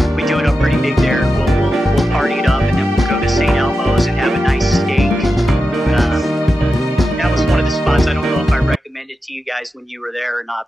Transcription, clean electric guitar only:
0.11 muted clean electric guitar stroke
0.22 D#4 A#4 D5
0.35 muted clean electric guitar stroke
0.46 muted clean electric guitar stroke
0.60 D#4 A#4 D5
0.72 D#4 A#4 D5
0.86 muted clean electric guitar stroke
0.98 muted clean electric guitar stroke
1.11 D#4 A#4 D5
1.23 muted clean electric guitar stroke
1.36 muted clean electric guitar stroke
1.47 F4 A#4 D5
1.61 muted clean electric guitar stroke
1.72 F4 A#4 D5
1.86 F4 A#4
1.97 muted clean electric guitar stroke
2.11 F4 A#4 D5
2.22 muted clean electric guitar stroke
2.35 muted clean electric guitar stroke
2.47 muted clean electric guitar stroke
2.60 F4 A#4 D5
2.72 muted clean electric guitar stroke
2.85 muted clean electric guitar stroke
2.97 muted clean electric guitar stroke
3.10 F4 A#4 D5
3.22 F4 A#4 D5
3.36 muted clean electric guitar stroke
3.48 F4 A#4 D5
3.60 muted clean electric guitar stroke
3.73 muted clean electric guitar stroke
3.85 F4 A#4 D5
4.11 muted clean electric guitar stroke
4.22 F4 A#4 D5
4.36 muted clean electric guitar stroke
4.47 muted clean electric guitar stroke
4.60 F4 A#4 D5
4.72 F4 A#4 D5
4.86 muted clean electric guitar stroke
4.98 muted clean electric guitar stroke
5.10 F4 A#4 D5
5.23 muted clean electric guitar stroke
5.36 muted clean electric guitar stroke
5.48 D#4 A#4 D5
5.61 muted clean electric guitar stroke
5.72 D#4 A#4 D5
5.86 D#4 A#4 D5
6.12 D#4 A#4 D5
6.23 muted clean electric guitar stroke
6.37 muted clean electric guitar stroke
6.48 muted clean electric guitar stroke
6.61 D#4 A#4 D5
6.73 muted clean electric guitar stroke
6.86 muted clean electric guitar stroke
6.98 muted clean electric guitar stroke
7.11 D#4 A#4 D5
7.23 D#4 A#4 D5
7.37 muted clean electric guitar stroke
7.48 D#4 A#4 D5
7.62 muted clean electric guitar stroke
7.73 muted clean electric guitar stroke
7.86 D#4 A#4 D5
8.11 muted clean electric guitar stroke
8.23 D#4 A#4 D5
8.36 muted clean electric guitar stroke
8.47 muted clean electric guitar stroke
8.61 muted clean electric guitar stroke
8.72 D#4 A#4

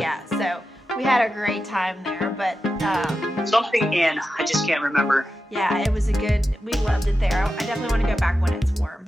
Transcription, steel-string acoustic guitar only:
2.80 D#4 C5
2.94 A#4
3.09 C4 G#4
7.31 D#4 C5
7.46 G4 D#5
7.60 G#4 F5
7.75 D#4 C5

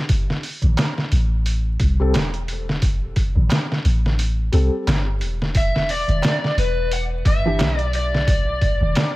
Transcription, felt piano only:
2.00 G3 C4 A4
4.52 G3 C4 A4
7.45 E3 D4 G4

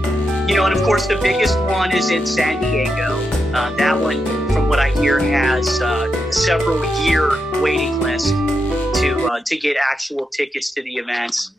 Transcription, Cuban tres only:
Already playing: D5
0.27 A4
0.51 D4
0.74 G4
1.21 B4
1.69 F#4
1.92 D4
2.39 F#4
2.86 D4
3.10 A4
3.56 D5
4.03 A4
4.26 D4
4.50 G4
4.97 B4
5.43 F#4
5.67 D4
6.13 F#4
6.60 D5
6.83 G4
7.30 D5
7.77 A4
8.01 D5
8.25 G4
8.71 B4
8.95 D4

